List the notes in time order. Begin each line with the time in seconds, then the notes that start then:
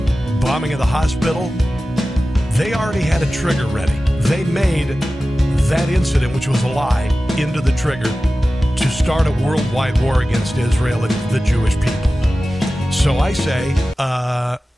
Already playing: G#3 C#4 F4
0.07 B1 B2 F#3 B3 D#4 B4, kick, closed hi-hat
0.26 F#3 B3 D#4, closed hi-hat
0.36 B1
0.45 B2 F#3 B3 D#4 B4, snare, closed hi-hat
0.65 B1 F#3 B3 D#4, closed hi-hat
0.83 B1 B2 F#3 B3 D#4, kick, closed hi-hat
1.02 B1 F#3 B3 D#4 B4, kick, closed hi-hat
1.22 B1 B2 F#3 B3 D#4, snare, closed hi-hat
1.40 A#1 F#3 B3 D#4, open hi-hat
1.59 B1 B2 F#3 B3 D#4 B4, kick, closed hi-hat
1.78 F#3 B3 D#4, closed hi-hat
1.88 B1
1.96 B2 F#3 B3 D#4 B4, snare, closed hi-hat
2.16 B1 F#3 B3 D#4, kick, closed hi-hat
2.35 B1 B2 F#3 B3 D#4, kick, snare
2.54 B1 F#3 B3 D#4 B4, high tom
2.65 high tom
2.73 B1 B2 F#3 B3 D#4, mid tom
2.92 B1 F#3 B3 D#4, floor tom
3.03 floor tom
3.11 C#2 C#3 F3 G#3 C#4, kick, crash
3.30 C#2 F3 G#3 C#4 F4, closed hi-hat
3.49 C#2 C#3 F3 G#3 C#4 C#5, snare, closed hi-hat
3.68 C#2 F3 G#3 C#4 D#4, closed hi-hat
3.78 F4
3.87 C#2 C#3 F3 G#3 C#4, kick, closed hi-hat
4.06 C#2 F3 G#3 C#4 C#5, kick, closed hi-hat
4.25 C#2 C#3 F3 G#3 C#4 F4, snare, closed hi-hat
4.44 B1 F3 G#3 C#4, open hi-hat
4.63 C#2 C#3 F3 G#3 C#4, kick, closed hi-hat
4.82 C#2 F3 G#3 C#4 F4, closed hi-hat
5.01 C#2 C#3 F3 G#3 C#4 B4, snare, closed hi-hat
5.10 C#5
5.20 C#2 F3 G#3 C#4 F4, closed hi-hat
5.38 C#2 C#3 F3 G#3 C#4, kick, closed hi-hat
5.58 C#2 F3 G#3 C#4 C#5, kick, closed hi-hat
5.76 C#2 C#3 F3 G#3 C#4 F4, snare, closed hi-hat
5.95 A#1 F3 G#3 C#4, kick, open hi-hat
6.14 B1 B2 F#3 B3 D#4, kick, closed hi-hat
6.32 B1 F#3 B3 D#4, closed hi-hat
6.51 B1 B2 F#3 B3 D#4 B4, snare, closed hi-hat
6.70 B1 F#3 B3 D#4, closed hi-hat
6.90 B1 B2 F#3 B3 D#4, kick, closed hi-hat
7.09 B1 F#3 B3 D#4 B4, kick, closed hi-hat
7.28 B1 B2 F#3 B3 D#4, snare, closed hi-hat
7.47 A#1 F#3 B3 D#4, open hi-hat
7.66 B1 B2 F#3 B3 D#4, kick, closed hi-hat
7.85 B1 F#3 B3 D#4, closed hi-hat
8.04 B1 B2 F#3 B3 D#4 B4, snare, closed hi-hat
8.23 B1 F#3 B3 D#4, kick, closed hi-hat
8.42 B1 B2 F#3 B3 D#4, kick, closed hi-hat
8.61 B1 F#3 B3 D#4 B4, kick, closed hi-hat
8.80 B1 B2 F#3 B3 D#4, snare, closed hi-hat
8.99 F#1 F#3 B3 D#4, kick, open hi-hat
9.19 G#1 G#2 D#3 G#3 B3 D#4 B4 G#5 D#6, kick, closed hi-hat
9.38 G#1 G#3 B3 D#4, closed hi-hat
9.57 G#1 D#3 G#3 B3 D#4 B4, snare, closed hi-hat
9.76 G#1 G#3 B3 D#4, closed hi-hat
9.95 G#1 G#2 D#3 G#3 B3 D#4, kick, closed hi-hat
10.13 G#1 D#4 B4, kick, closed hi-hat
10.18 G#3 B3
10.33 G#1 D#3 G#3 D#4, snare, closed hi-hat
10.37 B3 D#4
10.52 F#1 B3 D#4, open hi-hat
10.56 G#3
10.72 G#1 G#2 D#3 G#3 B3 D#4, kick, closed hi-hat
10.90 G#1 B3 D#4, closed hi-hat
10.94 G#3
11.09 G#1 D#3 G#3 B3 B4, snare, closed hi-hat
11.14 D#4
11.28 G#1 B3 D#4, closed hi-hat
11.33 G#3
11.47 G#1 G#2 D#3 G#3 B3 D#4, kick, closed hi-hat
11.66 G#1 B3 D#4 B4, kick, closed hi-hat
11.70 G#3
11.84 G#1 D#3 G#3 B3 D#4, snare, closed hi-hat
11.88 D#4
12.04 F1 G#3 B3 D#4, kick, open hi-hat
12.23 F#1 F#2 C#3 F#3 A#3 C#4 A#4 F#5 C#6, kick, closed hi-hat
12.41 F#1 F#3 A#3 C#4 F#4, closed hi-hat
12.60 F#1 C#3 F#3 A#3 C#4 A#4, snare, closed hi-hat
12.79 F#1 F#3 A#3 C#4 F#4, closed hi-hat
12.98 F#1 F#2 C#3 F#3 A#3 C#4, kick, closed hi-hat
13.18 F#1 F#3 A#3 C#4 A#4, kick, closed hi-hat
13.37 F#1 C#3 F#3 A#3 C#4 F#4, snare, closed hi-hat
13.57 F1 F#3 A#3 C#4, open hi-hat
13.75 F#2 C#3 F#3 A#3 C#4, kick, snare, crash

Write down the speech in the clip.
bombing of the hospital, they already had a trigger ready. They made that incident, which was a lie, into the trigger to start a worldwide war against Israel and the Jewish people. So I say, uh,